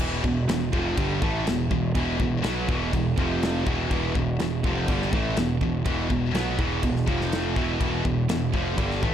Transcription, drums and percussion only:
0.00 kick loud
0.00 crash loud
0.00 crash medium
0.24 kick medium
0.49 snare loud
0.49 crash medium
0.73 kick loud
0.97 kick loud
0.97 crash medium
1.22 kick loud
1.47 snare loud
1.47 crash medium
1.71 kick medium
1.95 kick medium
1.95 crash medium
2.20 kick medium
2.44 snare loud
2.44 crash medium
2.69 kick loud
2.93 kick medium
2.93 crash medium
3.18 kick loud
3.43 snare loud
3.43 crash medium
3.67 kick loud
3.91 kick loud
3.91 crash medium
4.15 kick medium
4.39 snare loud
4.39 crash medium
4.64 kick loud
4.88 kick loud
4.88 crash medium
5.02 snare soft
5.13 kick loud
5.37 snare loud
5.37 crash medium
5.61 kick medium
5.86 kick loud
5.86 crash medium
6.10 kick medium
6.35 snare loud
6.35 crash medium
6.59 kick loud
6.83 kick loud
6.83 crash medium
6.96 snare soft
7.08 kick loud
7.21 snare soft
7.32 snare loud
7.32 crash medium
7.56 kick loud
7.81 kick medium
7.81 crash medium
8.05 kick medium
8.29 snare loud
8.29 crash medium
8.54 kick loud
8.78 kick loud
8.78 crash medium
8.91 snare soft
9.03 kick loud

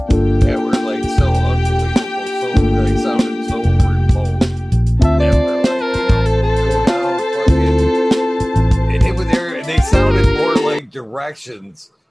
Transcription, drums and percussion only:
0.10 kick medium
0.10 closed hi-hat medium
0.41 kick medium
0.41 closed hi-hat medium
0.56 closed hi-hat soft
0.73 snare medium
0.88 closed hi-hat soft
1.03 closed hi-hat medium
1.18 kick medium
1.18 closed hi-hat soft
1.35 closed hi-hat medium
1.65 closed hi-hat medium
1.79 closed hi-hat medium
1.96 snare loud
2.27 closed hi-hat medium
2.41 closed hi-hat soft
2.57 kick loud
2.57 closed hi-hat medium
2.87 closed hi-hat medium
3.03 closed hi-hat soft
3.19 snare medium
3.48 closed hi-hat medium
3.64 closed hi-hat soft
3.80 kick medium
3.80 closed hi-hat medium
4.09 kick medium
4.09 closed hi-hat medium
4.25 closed hi-hat medium
4.41 snare medium
4.57 closed hi-hat soft
4.72 closed hi-hat medium
4.87 closed hi-hat soft
5.02 kick loud
5.02 closed hi-hat medium
5.32 kick medium
5.32 closed hi-hat medium
5.48 closed hi-hat soft
5.64 snare medium
5.79 closed hi-hat soft
5.94 closed hi-hat medium
6.09 kick medium
6.09 closed hi-hat soft
6.26 closed hi-hat medium
6.57 closed hi-hat medium
6.71 closed hi-hat medium
6.87 snare loud
7.03 closed hi-hat soft
7.18 closed hi-hat medium
7.33 closed hi-hat soft
7.48 kick loud
7.48 closed hi-hat medium
7.65 snare soft
7.79 closed hi-hat medium
7.95 closed hi-hat soft
8.11 snare medium
8.40 closed hi-hat medium
8.56 closed hi-hat soft
8.71 kick medium
8.71 closed hi-hat medium
9.01 kick medium
9.01 closed hi-hat medium
9.17 closed hi-hat soft
9.33 snare loud
9.49 closed hi-hat soft
9.64 closed hi-hat medium
9.77 kick medium
9.77 closed hi-hat soft
9.93 kick loud
9.93 closed hi-hat medium
10.24 kick medium
10.24 closed hi-hat medium
10.39 closed hi-hat soft
10.56 snare medium
10.70 closed hi-hat soft

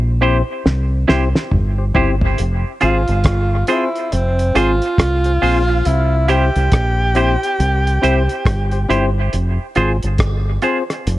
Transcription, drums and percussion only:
0.66 snare medium
1.09 snare medium
1.35 snare medium
1.51 mid tom medium
1.95 floor tom medium
2.21 floor tom medium
2.38 closed hi-hat medium
2.81 closed hi-hat medium
3.08 closed hi-hat medium
3.24 kick loud
3.24 cross-stick loud
3.24 closed hi-hat medium
3.67 closed hi-hat medium
3.95 closed hi-hat medium
4.12 closed hi-hat medium
4.39 closed hi-hat medium
4.56 cross-stick medium
4.56 closed hi-hat medium
4.82 closed hi-hat soft
4.98 kick loud
4.98 cross-stick loud
4.98 closed hi-hat loud
5.24 closed hi-hat soft
5.43 open hi-hat medium
5.85 closed hi-hat loud
6.28 closed hi-hat medium
6.56 closed hi-hat medium
6.72 kick loud
6.72 cross-stick loud
6.72 closed hi-hat medium
7.15 closed hi-hat medium
7.43 closed hi-hat medium
7.60 closed hi-hat medium
7.87 closed hi-hat medium
8.03 closed hi-hat medium
8.29 closed hi-hat soft
8.46 kick loud
8.46 cross-stick loud
8.46 closed hi-hat medium
8.71 closed hi-hat medium
8.90 closed hi-hat medium
9.33 closed hi-hat medium
9.75 closed hi-hat medium
10.03 closed hi-hat medium
10.18 kick loud
10.18 cross-stick loud
10.18 closed hi-hat medium
10.62 closed hi-hat medium
10.90 cross-stick medium
10.90 closed hi-hat medium
11.07 closed hi-hat medium

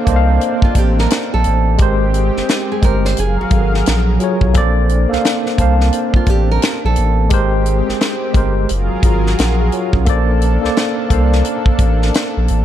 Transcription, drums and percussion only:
0.07 kick medium
0.07 closed hi-hat medium
0.41 closed hi-hat medium
0.62 kick medium
0.75 kick medium
0.75 closed hi-hat medium
0.99 snare soft
1.10 snare loud
1.10 closed hi-hat medium
1.44 closed hi-hat medium
1.78 kick loud
1.78 closed hi-hat medium
2.14 closed hi-hat medium
2.37 snare soft
2.49 snare medium
2.49 closed hi-hat medium
2.83 kick medium
2.83 closed hi-hat medium
3.05 snare soft
3.17 closed hi-hat medium
3.50 kick medium
3.50 closed hi-hat medium
3.74 snare soft
3.86 snare loud
3.86 closed hi-hat medium
4.20 closed hi-hat medium
4.41 kick medium
4.54 kick loud
4.54 closed hi-hat medium
4.89 closed hi-hat medium
5.13 snare soft
5.25 snare medium
5.25 closed hi-hat medium
5.46 snare soft
5.58 kick medium
5.58 closed hi-hat medium
5.81 snare soft
5.93 closed hi-hat medium
6.14 kick medium
6.26 kick medium
6.26 closed hi-hat medium
6.62 snare loud
6.62 closed hi-hat loud
6.96 closed hi-hat medium
7.30 kick loud
7.30 closed hi-hat medium
7.66 closed hi-hat medium
7.89 snare soft
8.01 snare medium
8.01 closed hi-hat medium
8.34 kick medium
8.34 closed hi-hat medium
8.69 closed hi-hat medium
9.03 kick medium
9.03 closed hi-hat medium
9.27 snare soft
9.38 snare loud
9.38 closed hi-hat loud
9.72 closed hi-hat medium
9.93 kick medium
10.06 kick loud
10.06 closed hi-hat medium
10.41 closed hi-hat medium
10.65 snare soft
10.77 snare loud
10.77 closed hi-hat medium
11.10 kick medium
11.10 closed hi-hat medium
11.33 snare soft
11.45 closed hi-hat medium
11.66 kick medium
11.79 kick medium
11.79 closed hi-hat medium
12.02 snare soft
12.14 snare loud
12.14 closed hi-hat medium
12.48 closed hi-hat medium

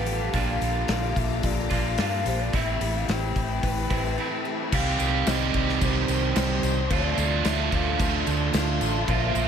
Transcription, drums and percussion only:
0.07 open hi-hat medium
0.34 kick loud
0.34 open hi-hat medium
0.62 open hi-hat soft
0.88 snare loud
0.88 open hi-hat medium
1.16 kick medium
1.16 open hi-hat medium
1.43 kick loud
1.43 open hi-hat medium
1.70 kick medium
1.70 open hi-hat medium
1.98 snare loud
1.98 open hi-hat medium
2.26 open hi-hat medium
2.53 kick loud
2.53 open hi-hat medium
2.81 open hi-hat medium
3.09 snare loud
3.09 open hi-hat medium
3.36 kick medium
3.36 open hi-hat medium
3.63 kick loud
3.63 open hi-hat medium
3.91 kick medium
3.91 open hi-hat soft
4.72 kick loud
4.72 crash loud
4.72 crash medium
4.99 tambourine medium
4.99 crash medium
5.27 snare loud
5.27 tambourine loud
5.27 crash medium
5.54 kick medium
5.54 crash medium
5.69 snare soft
5.81 kick loud
5.81 tambourine medium
5.81 crash medium
6.08 tambourine medium
6.08 crash medium
6.36 snare loud
6.36 tambourine medium
6.36 crash medium
6.63 tambourine medium
6.63 crash medium
6.90 kick loud
6.90 crash medium
7.18 tambourine medium
7.18 crash medium
7.45 snare loud
7.45 tambourine medium
7.45 crash medium
7.72 kick medium
7.72 crash medium
8.00 kick loud
8.00 tambourine medium
8.00 crash medium
8.27 tambourine medium
8.27 crash medium
8.54 snare loud
8.54 tambourine loud
8.54 crash medium
8.81 tambourine medium
8.81 crash medium
9.08 kick loud
9.08 crash medium
9.35 tambourine medium
9.35 crash medium

